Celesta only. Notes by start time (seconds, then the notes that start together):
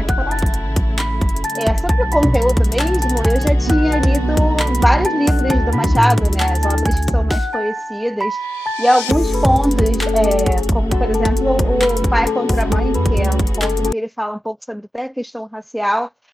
0.09 F#5 F#6
0.31 A5 A6
0.99 B5 B6
1.44 A5 A6
1.89 A5 A6
2.12 B5 B6
2.80 A5 A6
3.02 A5 A6
3.25 G#5 G#6
3.70 F#5 F#6
3.92 A5 A6
4.60 B5 B6
5.05 A5 A6
5.28 F#5 F#6
5.50 A5 A6
5.73 B5 B6
6.40 A5 A6
6.63 A5 A6
6.85 G#5 G#6
7.30 F#5 F#6
7.53 A5 A6
8.21 B5 B6
8.66 A5 A6
9.11 A4 A5
9.34 B4 B5
10.01 A4 A5
10.24 A4 A5
10.46 G#4 G#5
10.91 F#4 F#5
11.14 A4 A5
11.81 B4 B5
12.27 A4 A5
12.49 F#4 F#5
12.72 A4 A5
12.94 B4 B5
13.62 A4 A5
13.84 A4 A5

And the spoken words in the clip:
meu coração. É, sobre o conteúdo mesmo, eu já tinha lido vários livros do Machado, né? As obras que são mais conhecidas. E alguns contos, é, como por exemplo o Pai contra a Mãe, que é um conto que ele fala um pouco sobre até a questão racial.